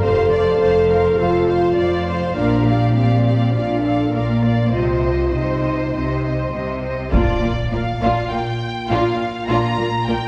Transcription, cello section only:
0.01 F2
0.60 F2
1.18 F2
1.77 F2
2.36 A#2
2.94 A#2
3.53 A#2
4.13 A#2
4.73 C3
5.33 C3
5.93 C3
6.53 C3
7.13 A#2
7.41 A#2
7.72 A#2
8.01 A#2
8.31 A#2
8.89 A#2
9.48 A#2
9.78 A#2
10.07 A#2

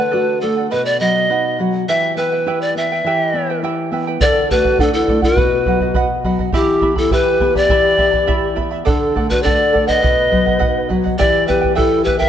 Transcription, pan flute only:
Already playing: B4
0.41 A4
0.71 B4
0.85 D5
1.00 D#5
1.89 E5
2.17 B4
2.61 D5
2.77 E5
4.21 D5
4.51 B4
4.81 A4
4.93 A4
5.24 B4
6.55 G4
6.98 A4
7.13 B4
7.57 D5
8.86 A4
9.30 B4
9.43 D5
9.88 D#5
11.18 D5
11.48 B4
11.75 A4
12.04 B4
12.19 E5

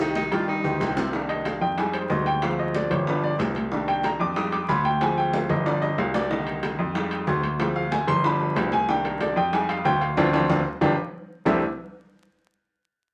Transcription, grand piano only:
Already playing: C2
0.31 G2
0.64 D2
0.80 C2
1.61 F2
2.10 D2
2.90 G1
3.39 C2
4.20 F2
4.69 D2
5.50 G1
5.98 C2
6.79 F2
7.27 D2
8.08 G1
8.56 C2
9.36 F2
9.85 D2
10.17 D2
10.33 D2
10.50 D2
10.82 G1
11.46 C2

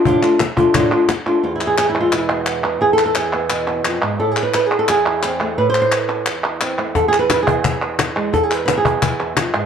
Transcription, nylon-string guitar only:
0.05 A2 D3 A3 D4 F4
0.22 A3 D4 F4
0.40 muted nylon-string guitar stroke
0.57 A3 D4 F4
0.74 A2 D3 A3 D4 F4
0.91 A3 D4 F4
1.09 muted nylon-string guitar stroke
1.26 A3 D4 F4
1.43 E2 F4
1.56 E4
1.67 G#4
1.78 G#4
1.89 E4
1.96 G#3
2.01 F4
2.12 B2 E4
2.30 B3
2.64 E3
2.81 E2 G#4
2.93 A4
3.06 A4
3.17 G#4
3.34 B3
3.50 B2
3.68 B3
3.85 F2
4.02 G#2
4.20 A2 A4
4.31 G#4
4.43 B4
4.54 B4
4.66 G#4
4.79 A4
4.88 E2 G#4
5.07 E4
5.24 C4
5.41 A3
5.58 A2 B4
5.70 C5
5.82 C5
5.93 B4
6.27 E2
6.62 C4
6.78 A3
6.96 E2 A4
7.08 G#4
7.19 B4
7.31 B4
7.43 G#4
7.49 B3
7.65 E2
8.16 G#3
8.33 E2 A4
8.43 G#4
8.54 B4
8.66 B4
8.78 G#4
8.86 B3
9.02 E2
9.20 E4
9.37 F2
9.54 G#2

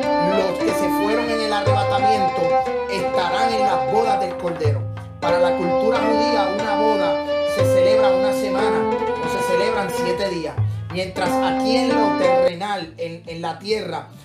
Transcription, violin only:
0.01 D5
0.32 E5
0.40 D5
0.49 C5
0.59 D5
0.68 D5
1.68 C5
2.65 B4
2.98 C5
5.24 D5
5.31 C5
5.96 D5
6.02 E5
6.10 D5
6.61 D5
7.28 D5
7.55 D5
7.60 C5
8.59 A4
8.92 B4
9.01 A4
9.08 B4
9.92 B4
11.25 C5
11.73 C5
11.89 D5
12.21 C5

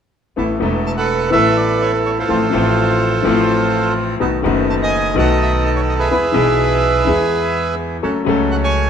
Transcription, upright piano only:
0.36 A1 A2 E3 A3 B3 A4
0.59 E1 E2 E3 A3 B3 A4
1.30 A1 A2 E3 A3 B3
1.35 A4
2.28 A1 A2 F3 A3 C4 A4
2.50 A1 A2 F3 A3 C4 A4
3.23 A1 A2 F3 A3 C4 A4
4.20 B1 B2 D#3 A3 B3 F#4
4.42 F#1 F#2 D#3 A3 B3 F#4
5.14 B1 B2 D#3 A3 B3 F#4
6.11 E2 E3 G#3 B3 G#4
6.32 B1 B2 E3 G#3 B3
6.36 G#4
7.06 E2 E3 G#3 B3 G#4
8.02 F#2 F#3 A3 C#4 A4
8.25 C#2 C#3 F#3 A3 C#4
8.29 A4

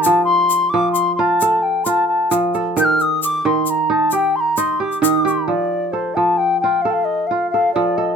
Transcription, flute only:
0.02 A5
0.25 C6
0.70 D6
0.92 C6
1.16 C6
1.20 A5
1.62 G5
1.84 C6
1.89 A5
2.08 A5
2.80 G6
2.85 F6
3.02 D#6
3.24 D6
3.46 C6
3.70 A#5
3.91 A5
4.14 G5
4.36 C6
4.40 A#5
4.58 C6
4.80 D6
5.02 D#6
5.47 D5
5.92 C5
6.15 A5
6.38 G5
6.60 G5
6.82 F5
6.90 F5 G5
7.05 D#5
7.27 F5
7.50 F5
7.74 D5
7.97 D#5

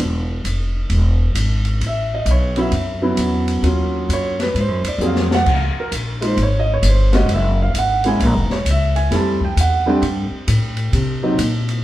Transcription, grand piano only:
1.87 E5
2.14 D#5
2.31 C#5
2.57 F#3 B3 C#4 E4 E5
3.02 F#3 B3 C#4 E4
3.63 F#3 A#3 C#4 F4
4.13 C#5
4.42 B4
4.60 C5
4.88 D5
5.00 F#3 A#3 C4 G#4
5.06 F5
5.35 F#5
5.54 F5
5.80 A#4
6.21 G#3 A#3 D#4 F4
6.27 C5
6.43 C#5
6.59 D#5
6.74 C#5
6.89 C5
7.13 G#3 A#3 C#4 F#4 D#5
7.33 E5
7.62 F5
7.79 F#5
8.05 G#3 A#3 C#4 E4 G#5
8.26 A#5
8.52 C#5
8.70 E5
8.96 G#5
9.11 G3 A3 C4 E4
9.15 A5
9.45 G5
9.61 F#5
9.86 G3 A3 C4 D4 G5
11.22 F#3 A#3 C4 D#4

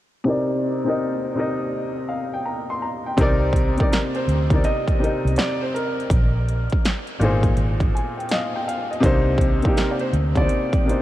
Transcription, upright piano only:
0.24 C3 C4 D#4 A#4
0.29 D5
0.84 C3 C4 D#4 A#4
0.90 D#5
1.35 C3 C4 D#4 A#4
1.40 D#5
2.09 F5
2.34 G5
2.46 A#5
2.70 C6
2.82 A#5
3.06 G5
3.17 C3 C4 D#4
3.21 A#4 D5
3.77 C3 C4 D#4 A#4
3.82 D5
4.50 C3 C4 D#4 A#4
4.55 D5
4.99 C3 C4 D#4 A#4
5.04 D#5
7.19 A#2 A#3 D#4
7.23 G#4 C5
7.95 G#5
8.17 G5
8.31 D#5 F5
8.55 G5
8.68 F5
8.91 D#5
9.00 C3 A#3 D4 D#4
9.06 C5
9.62 C3 A#3 D4 D#4
9.67 G4
10.36 C3 A#3 D5
10.40 D#4 C5
10.85 C3 A#3 D4 D#4
10.90 C5

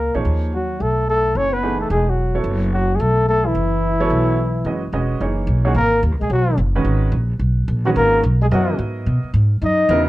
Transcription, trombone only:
Already playing: A#3
0.54 F#3
0.80 A3
1.08 A3
1.36 C#4
1.53 B3
1.80 A3
1.93 G#3
2.09 F#3
2.73 F#3
2.95 G#3
3.00 A3
3.29 A3
3.46 E3
5.64 F#3
5.75 A#3
6.20 G#3
6.31 F#3
7.86 F#3
7.96 A#3
8.41 G#3
8.53 F#3
9.63 D#4

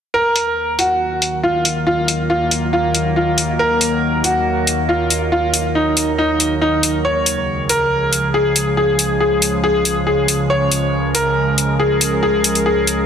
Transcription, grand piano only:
0.14 A#4
0.79 F#4
1.43 F4
1.87 F4
2.30 F4
2.73 F4
3.16 F4
3.59 A#4
4.24 F#4
4.89 F4
5.32 F4
5.75 D#4
6.18 D#4
6.61 D#4
7.05 C#5
7.69 A#4
8.34 G#4
8.77 G#4
9.20 G#4
9.64 G#4
10.07 G#4
10.50 C#5
11.15 A#4
11.79 G#4
12.23 G#4
12.66 G#4

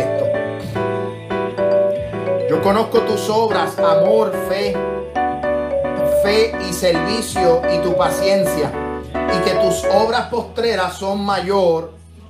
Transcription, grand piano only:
Already playing: A3 D4 G4 D5
0.34 A3 D4 G4 D5
0.75 G3 E4 F#4 B4
1.30 G3 E4 F#4 B4
1.58 G3 E4 F#4 B4
2.13 G3 E4 F#4 B4
2.54 G3 E4 F#4 B4
2.95 G3 E4 F#4 B4
3.50 G3 E4 F#4 C#5
3.78 G3 E4 F#4 B4
4.33 G3 E4 F#4 C#5
4.74 G3 E4 F#4 B4
5.15 B3 D4 F#4 D5
5.43 B3 D4 F#4 D5
5.84 B3 D4 F#4 D5
6.25 B3 D4 F#4 D5
6.53 B3 D4 F#4 D5
6.94 B3 D4 F#4 D5
7.36 B3 D4 F#4 D5
7.63 B3 D4 F#4 D5
8.04 B3 D4 F#4 D5
8.46 B3 D4 F#4 D5
8.73 B3 D4 F#4 A4
9.14 B3 D4 F#4 E5
9.28 A3 E4 F#4 C#5
9.83 A3 E4 F#4 C#5

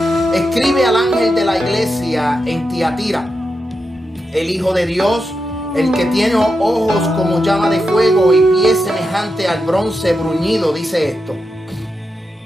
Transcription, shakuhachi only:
Already playing: E4
0.64 F#4
1.14 E4
1.64 B3
5.01 D4
5.81 C4
5.93 B3
6.43 E4
6.90 D4
7.16 E4
7.80 A4
7.89 A4
7.94 F#4
8.89 E4

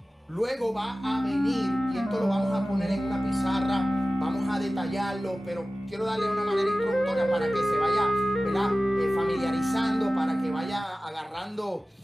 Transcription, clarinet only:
1.00 C4
1.30 C#4
1.52 C4
1.92 A#3
2.06 G#3
2.22 G3
2.62 G#3
2.71 G3
2.79 F3
2.88 G3
2.96 C4
6.18 G#4
6.52 G4
6.68 G#4
6.80 A#4
6.93 C5
7.04 C#5
7.15 C5
7.28 C5
7.39 A#4
7.53 G#4
8.35 A#4
8.45 G#4
8.54 G4
8.63 G#4
8.70 G4
9.37 C4

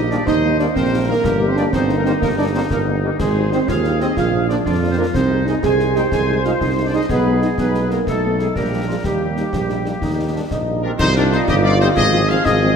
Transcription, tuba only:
Already playing: A#1
0.27 D#2
0.76 A#1
1.24 G1
1.73 G1
2.22 G1
2.71 G1
3.19 G#1
3.68 D#2
4.17 A#1
4.66 F2
5.14 C2
5.63 C2
6.12 C2
6.61 C2
7.10 B1
7.58 B1
8.07 B1
8.55 A#1
9.04 D#2
9.53 A#1
10.02 D#2
10.51 A#1
10.99 C2
11.48 G1
11.96 G#1
12.45 G#1

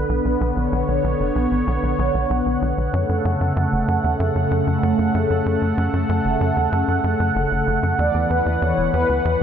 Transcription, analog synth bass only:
0.09 B1
0.25 B1
0.41 B1
0.57 B1
0.72 B1
0.88 B1
1.04 B1
1.20 F#1
1.36 B1
1.51 A1
1.67 B1
1.83 B1
1.99 B1
2.15 B1
2.30 B1
2.46 B1
2.62 B1
2.78 B1
2.93 F#2
3.09 F#2
3.25 F#2
3.41 F#2
3.57 F#2
3.72 F#1
3.88 F#2
4.04 E2
4.20 F#2
4.36 F#2
4.51 F#2
4.67 F#2
4.83 F#2
4.99 F#2
5.15 F#2
5.30 F#2
5.46 F#2
5.62 F#2
5.78 F#2
5.93 F#2
6.09 F#2
6.25 F#1
6.41 F#2
6.57 E2
6.72 F#2
6.88 F#2
7.04 F#2
7.20 F#2
7.36 F#1
7.51 F#1
7.67 F#1
7.83 F#2
7.99 E2
8.15 E2
8.30 E2
8.46 E2
8.62 E2
8.78 E1
8.94 E2
9.09 D2
9.25 E2

